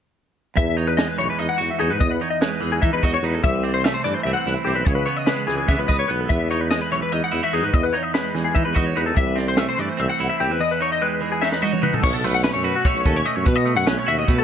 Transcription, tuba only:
0.57 E2
1.19 B1
1.40 E2
1.60 E2
1.81 E2
1.92 G#2
2.01 E2
2.63 E2
2.83 E3
2.93 E2
3.04 E2
3.22 E2
3.44 C2
4.05 G2
4.25 C2
4.46 C2
4.66 C2
4.75 B1
4.87 C#2
5.48 C#2
5.69 C#3
5.78 C#2
5.89 C#2
6.09 B1
6.30 E2
6.92 B1
7.13 E2
7.33 E2
7.53 E2
7.64 G#2
7.74 E2
8.34 E2
8.56 E3
8.66 E2
8.76 E2
8.97 E2
9.17 C2
9.80 G2
10.00 C2
10.20 C2
10.40 C2
10.50 E2
12.04 B1
12.14 B1
12.24 B1
12.55 F#2
12.95 B1
13.05 D#2
13.37 F#2
13.47 B2
13.77 F#2
13.87 B1
14.08 D#2
14.29 B2

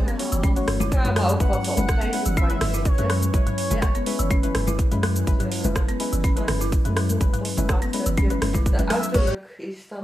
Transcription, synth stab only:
Already playing: A3 C#4 F#4 C#5
0.19 A3 C#4 F#4 C#5
0.56 A3 C#4 F#4 C#5
1.05 A3 C#4 F#4 C#5
1.40 G#3 C#4 E4 B4
1.77 G#3 C#4 E4 B4
2.13 G#3 C#4 E4 B4
2.50 G#3 C#4 E4 B4
2.98 G#3 C#4 E4 B4
3.34 G#3 C#4 E4 B4
3.71 G#3 C#4 E4 B4
4.06 G#3 C#4 E4 B4
4.43 G#3 C#4 E4 B4
4.92 G#3 C#4 E4 B4
5.27 G#3 C#4 E4 B4
5.64 G#3 C#4 E4 B4
6.00 G#3 C#4 E4 B4
6.37 G#3 C#4 E4 B4
6.85 G#3 C#4 E4 B4
7.21 G#3 C#4 E4 B4
7.58 G#3 C#4 E4 B4
7.93 G#3 C#4 E4 B4
8.30 G#3 C#4 E4 B4
8.42 G#3 C#4 E4 B4
8.79 G#3 C#4 E4 B4
9.14 A3 C#4 F#4 C#5

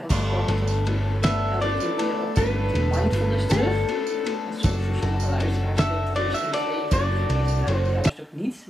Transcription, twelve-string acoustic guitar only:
0.09 G2 D3 A3 B3 D4 A4
0.48 A3 B3 D4 A4
0.85 A3 B3 D4 A4
1.23 G2 D3 A3 B3 D4 A4
1.60 A3 B3 D4 A4
1.98 A3 B3 D4 A4
2.36 G2 D3 A3 B3 D4 A4
2.74 A3 B3 D4 A4
3.12 A3 B3 D4 A4
3.49 G2 D3 A3 B3 D4 A4
3.87 A3 B3 D4 A4
4.24 A3 B3 D4 A4
4.63 F#3 D4 F#4 A4
5.02 D4 F#4 A4
5.39 F#3 D4 F#4 A4
5.77 F#3 D4 F#4 A4
6.14 F#3 D4 F#4 A4
6.52 D4 F#4 A4
6.91 F#3 D4 F#4 A4
7.29 D4 F#4 A4
7.67 F#3 D4 F#4 A4
8.04 F#3 D4 F#4 A4

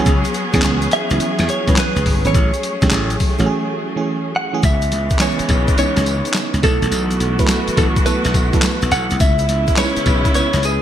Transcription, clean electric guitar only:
0.93 E5
1.50 C#5
1.79 B4
2.27 C#5
4.36 F#5
4.65 E5
5.22 C#5
5.79 C#5
6.64 A4
7.78 A4
8.06 B4
8.92 F#5
9.21 E5
9.78 C#5
10.35 C#5
10.65 G#4

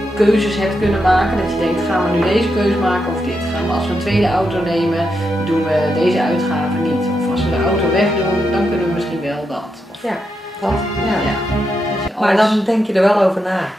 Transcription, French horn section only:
0.01 G#3
0.82 E4
1.66 D#4
2.20 C#4
2.46 B3
3.29 G#3
4.11 E4
4.94 D4
5.76 B3
6.58 B3
7.40 G4
8.23 F4
10.70 C#4 G#4

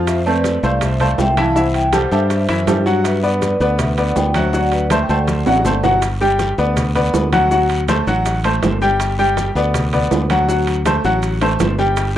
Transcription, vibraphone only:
0.07 C5 E5
0.26 B4 D5
0.63 D5 F5
0.82 C5 E5
1.01 D5 F5
1.19 E5 G5
1.38 A5
1.57 C5 F#5
1.75 E5 G5
1.94 C5 F#5
2.12 C5 E5
3.05 B4 E5
3.24 B4 D5
3.61 D5 F#5
3.79 B4 E5
3.98 D5 F#5
4.16 D5 G5
4.35 C5 E5
4.53 D5 F#5
4.72 B4 D5
4.91 C5 E5
5.02 G5
5.10 D5 F#5

